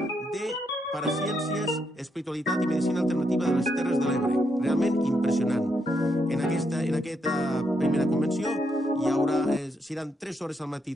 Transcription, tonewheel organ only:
X:1
M:4/4
L:1/8
Q:"Swing" 1/4=100
K:G#m
V:1 name="Tonewheel organ"
G B c =d ^d A z2 | D3 F G2 F E- | E2 D C3 z2 | D4 G G F ^E |]
V:2 name="Tonewheel organ"
z8 | [F,B,]4 [B,C]3 [G,B,]- | [G,B,]3 [E,A,]4 z | [F,A,]4 [CD]3 [G,C] |]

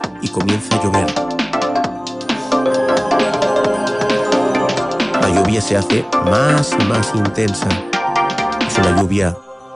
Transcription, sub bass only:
X:1
M:4/4
L:1/16
Q:"Swing 16ths" 1/4=133
K:Dm
V:1 name="Sub bass" clef=bass
D,,,4 G,,, z2 D,,,3 A,,,3 D,,,3 | D,,,4 G,,, z2 D,,,3 A,,,3 D,,,3 | D,,,4 G,,, z2 D,,,3 A,,,3 D,,,3 | D,,,4 G,,, z2 D,,,3 A,,,3 G,,,3 |
G,,,4 C,, z2 G,,,3 D,,3 G,,,3 |]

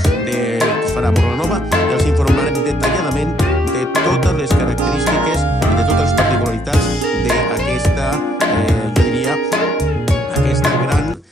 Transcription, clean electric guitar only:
X:1
M:4/4
L:1/8
Q:"Swing 16ths" 1/4=108
K:Bbmix
V:1 name="Clean electric guitar"
z2 [E,=A,CF] z2 [A,CF] [E,A,CF] [A,CF] | [F,A,DF] z [F,A,DF] z [E,B,_DG] [B,DG] [E,B,DG] [B,DG] | [F,A,DF] z [F,A,DF] z [E,=A,CF] [A,CF] [E,A,CF] [A,CF] | [F,A,DF] z [F,A,DF] z2 [A,DF] [F,A,DF] [A,DF] |
z2 [F,A,DF] z2 [A,DF] [F,A,DF] [A,DF] |]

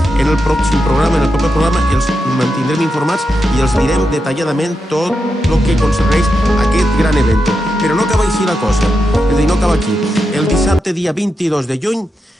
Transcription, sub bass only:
X:1
M:4/4
L:1/16
Q:"Swing 16ths" 1/4=89
K:G#m
V:1 name="Sub bass" clef=bass
G,,,3 G,,,6- G,,, B,,, z4 z | z3 G,,,4- G,,, z8 | G,,,3 G,,,6- G,,, B,,, z4 z | z3 G,,,6- G,,, z4 F,,, D,, |]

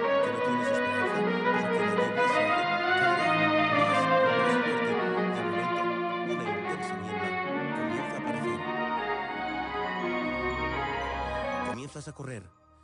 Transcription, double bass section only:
X:1
M:3/4
L:1/16
Q:1/4=170
K:G#m
V:1 name="Double bass section" clef=bass
G,,,4 G,,,4 G,,,4 | B,,,4 B,,,4 B,,,4 | [K:Bbphr] A,,,4 A,,,4 A,,,4 | =A,,,4 A,,,4 A,,,4 |
B,,,4 B,,,4 C,,4 | B,,,4 B,,,4 B,,,4 | A,,2 G,,2 G,,3 A,, G,,3 D,, | =D,,2 E,,2 F,, D,,2 E,, D,,2 F,,2 |
E,,4 D,,4 B,,,4 | =B,,,4 A,,,4 _B,,,4 | A,,,4 B,,,4 C,,4 |]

